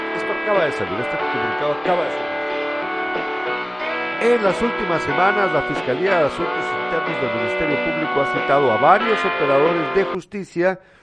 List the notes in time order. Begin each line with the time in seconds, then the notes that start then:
Already playing: D1 D2 A2 D3 A3 D4 E4 F#4 A4
0.21 G1 D3, kick, open hi-hat
0.54 D1 A3 D4 F#4 A4, snare, open hi-hat
0.87 D1 A2 D4, kick, open hi-hat
1.04 snare
1.19 D1 D2 A2 D3 A3 D4 F#4 A4, kick, open hi-hat
1.52 D1 D3, kick, open hi-hat
1.84 D1 A3 D4 F#4 A4, snare, open hi-hat
2.02 snare
2.17 D1 A3, open hi-hat
2.48 D1 A2 A3 D4 F#4 A4, open hi-hat
2.81 C2 D3 F#4, kick, open hi-hat
3.13 D1 A3 D4 F#4 A4, snare, open hi-hat
3.45 B1 B2 F#3 B3 D4 F#4 B4, kick, open hi-hat
3.50 B3
3.79 B1 B2 E4, open hi-hat
4.12 D4, kick, open hi-hat
4.44 B1 B3 D4 E4 F#4 B4, snare, open hi-hat
4.63 snare
4.77 F#4, open hi-hat
5.09 B1 B3 D4 F#4 B4, open hi-hat
5.43 E1 D4, kick, open hi-hat
5.74 B1 B3 D4 F#4 A4, snare, open hi-hat
6.06 B1 B2 F#3 B3 E4, kick, open hi-hat
6.39 B1 B2 B3 D4 F#4 A4, kick, open hi-hat
6.73 B1 D4, kick, open hi-hat
7.04 B1 B3 D4 F#4 B4 D5, snare, open hi-hat
7.36 B1 F#4, open hi-hat
7.69 B1 B3 D4 F#4 B4, open hi-hat
8.01 A1 D4 F#4, kick, open hi-hat
8.34 B1 B3 D4 F#4 B4, snare, open hi-hat
8.67 B1 B3 F#4, kick, open hi-hat
8.99 F1 F2 C3 F3 G3 C4 F4 G4 A4, kick, crash
9.33 G3, kick, open hi-hat
9.64 F1 C4 F4 G4 A4, snare, open hi-hat
9.98 C4, open hi-hat